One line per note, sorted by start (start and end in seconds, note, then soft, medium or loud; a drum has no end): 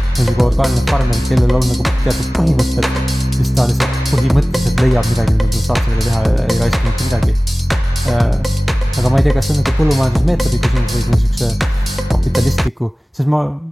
0.00 0.37 F1 medium
0.00 tambourine soft
0.15 open hi-hat loud
0.15 tambourine medium
0.28 cross-stick medium
0.28 closed hi-hat medium
0.28 tambourine soft
0.40 2.32 C2 medium
0.40 kick loud
0.40 closed hi-hat medium
0.40 tambourine soft
0.52 closed hi-hat soft
0.52 tambourine soft
0.64 cross-stick medium
0.64 open hi-hat loud
0.64 tambourine medium
0.76 closed hi-hat medium
0.76 tambourine soft
0.88 kick loud
0.88 clap loud
0.88 closed hi-hat medium
0.88 tambourine soft
1.01 cross-stick medium
1.01 closed hi-hat soft
1.01 tambourine soft
1.13 open hi-hat loud
1.13 tambourine medium
1.25 closed hi-hat medium
1.25 tambourine soft
1.37 kick loud
1.37 closed hi-hat medium
1.37 tambourine soft
1.49 cross-stick medium
1.49 tambourine soft
1.62 open hi-hat loud
1.62 tambourine medium
1.74 closed hi-hat medium
1.74 tambourine soft
1.86 kick loud
1.86 clap loud
1.86 closed hi-hat medium
1.86 tambourine soft
1.98 tambourine soft
2.10 open hi-hat loud
2.10 tambourine medium
2.23 closed hi-hat medium
2.23 tambourine soft
2.35 4.28 C2 medium
2.35 closed hi-hat medium
2.35 tambourine soft
2.47 closed hi-hat soft
2.47 tambourine soft
2.59 cross-stick medium
2.59 open hi-hat loud
2.59 tambourine medium
2.71 closed hi-hat medium
2.71 tambourine soft
2.83 clap loud
2.83 closed hi-hat medium
2.83 tambourine soft
2.96 cross-stick medium
2.96 clap soft
2.96 closed hi-hat soft
2.96 tambourine soft
3.08 open hi-hat loud
3.08 tambourine medium
3.20 closed hi-hat medium
3.20 tambourine soft
3.32 closed hi-hat medium
3.32 tambourine soft
3.45 closed hi-hat soft
3.45 tambourine soft
3.57 open hi-hat loud
3.57 tambourine medium
3.69 closed hi-hat medium
3.69 tambourine soft
3.81 clap loud
3.81 closed hi-hat medium
3.81 tambourine soft
3.93 closed hi-hat soft
3.93 tambourine soft
4.06 open hi-hat loud
4.06 tambourine medium
4.18 cross-stick medium
4.18 closed hi-hat medium
4.18 tambourine soft
4.30 6.23 F1 medium
4.30 kick loud
4.30 closed hi-hat medium
4.30 tambourine soft
4.42 closed hi-hat soft
4.42 tambourine soft
4.54 cross-stick medium
4.54 open hi-hat loud
4.54 tambourine medium
4.67 closed hi-hat medium
4.67 tambourine soft
4.79 kick loud
4.79 clap loud
4.79 closed hi-hat medium
4.79 tambourine soft
4.91 cross-stick medium
4.91 closed hi-hat soft
4.91 tambourine soft
5.03 open hi-hat loud
5.03 tambourine medium
5.15 closed hi-hat medium
5.15 tambourine soft
5.28 kick loud
5.28 closed hi-hat medium
5.28 tambourine soft
5.40 cross-stick medium
5.40 tambourine soft
5.52 open hi-hat loud
5.52 tambourine medium
5.64 closed hi-hat medium
5.64 tambourine soft
5.76 kick loud
5.76 clap loud
5.76 closed hi-hat medium
5.76 tambourine soft
5.89 tambourine soft
6.01 open hi-hat loud
6.01 tambourine medium
6.13 closed hi-hat medium
6.13 tambourine soft
6.25 8.18 F1 medium
6.25 kick loud
6.25 closed hi-hat medium
6.25 tambourine soft
6.37 closed hi-hat soft
6.37 tambourine soft
6.50 cross-stick medium
6.50 open hi-hat loud
6.50 tambourine medium
6.62 closed hi-hat medium
6.62 tambourine soft
6.74 kick loud
6.74 clap loud
6.74 closed hi-hat medium
6.74 tambourine soft
6.86 cross-stick medium
6.86 clap soft
6.86 closed hi-hat soft
6.86 tambourine soft
6.98 open hi-hat loud
6.98 tambourine medium
7.11 closed hi-hat medium
7.11 tambourine soft
7.23 kick loud
7.23 closed hi-hat medium
7.23 tambourine soft
7.35 tambourine soft
7.47 open hi-hat loud
7.47 tambourine medium
7.59 closed hi-hat medium
7.59 tambourine soft
7.71 kick loud
7.71 clap loud
7.71 closed hi-hat medium
7.71 tambourine soft
7.84 tambourine soft
7.96 open hi-hat loud
7.96 tambourine medium
8.08 cross-stick medium
8.08 closed hi-hat medium
8.08 tambourine soft
8.20 10.13 G1 medium
8.20 kick loud
8.20 closed hi-hat medium
8.20 tambourine soft
8.32 closed hi-hat soft
8.32 tambourine soft
8.45 cross-stick medium
8.45 open hi-hat loud
8.45 tambourine medium
8.57 closed hi-hat medium
8.57 tambourine soft
8.69 kick loud
8.69 clap loud
8.69 closed hi-hat medium
8.69 tambourine soft
8.81 cross-stick medium
8.81 closed hi-hat soft
8.81 tambourine soft
8.93 open hi-hat loud
8.93 tambourine medium
9.06 closed hi-hat medium
9.06 tambourine soft
9.18 kick loud
9.18 closed hi-hat medium
9.18 tambourine soft
9.30 cross-stick medium
9.30 tambourine soft
9.42 open hi-hat loud
9.42 tambourine medium
9.54 closed hi-hat medium
9.54 tambourine soft
9.66 kick loud
9.66 clap loud
9.66 closed hi-hat medium
9.66 tambourine soft
9.79 tambourine soft
9.91 open hi-hat loud
9.91 tambourine medium
10.03 closed hi-hat medium
10.03 tambourine soft
10.15 12.08 G1 medium
10.15 kick loud
10.15 closed hi-hat medium
10.15 tambourine soft
10.28 closed hi-hat soft
10.28 tambourine soft
10.40 cross-stick medium
10.40 open hi-hat loud
10.40 tambourine medium
10.52 closed hi-hat medium
10.52 tambourine soft
10.64 kick loud
10.64 clap loud
10.64 closed hi-hat medium
10.64 tambourine soft
10.76 cross-stick medium
10.76 clap soft
10.76 closed hi-hat soft
10.76 tambourine soft
10.89 open hi-hat loud
10.89 tambourine medium
11.01 closed hi-hat medium
11.01 tambourine soft
11.13 kick loud
11.13 closed hi-hat medium
11.13 tambourine soft
11.25 tambourine soft
11.37 open hi-hat loud
11.37 tambourine medium
11.50 closed hi-hat medium
11.50 tambourine soft
11.61 kick loud
11.61 clap loud
11.61 closed hi-hat medium
11.61 tambourine soft
11.74 tambourine soft
11.86 open hi-hat loud
11.86 tambourine medium
11.98 cross-stick medium
11.98 closed hi-hat soft
11.98 tambourine soft
12.10 12.68 F1 medium
12.10 kick loud
12.10 closed hi-hat medium
12.10 tambourine soft
12.23 closed hi-hat soft
12.23 tambourine soft
12.35 cross-stick medium
12.35 open hi-hat loud
12.35 tambourine medium
12.47 closed hi-hat medium
12.47 tambourine soft
12.59 kick loud
12.59 clap loud
12.59 closed hi-hat medium
12.59 tambourine soft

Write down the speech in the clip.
on sihuke orgaaniline farmer, kellel on nagu teatud põhimõtted, siis ta lihtsalt põhimõtteliselt leiab midagi, mida ta saab sellega teha ja ei raiska mitte midagi. aga ma ei tea, kas see on nagu põllumajandusmeetodi küsimus või see on siukse kapitalistliku, sest ma,